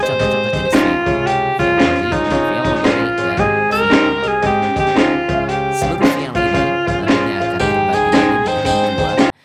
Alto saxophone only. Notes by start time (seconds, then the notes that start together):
0.03 C5
0.74 F4
1.27 G4
1.59 F4
2.12 D#4
2.87 F4
3.39 G#4
3.72 A#4
4.28 G#4
4.46 G4
4.80 G4
4.99 F4
5.49 G4
6.36 F4
7.03 E4 F4
7.60 G4
7.94 G#4
8.48 C5
9.20 F4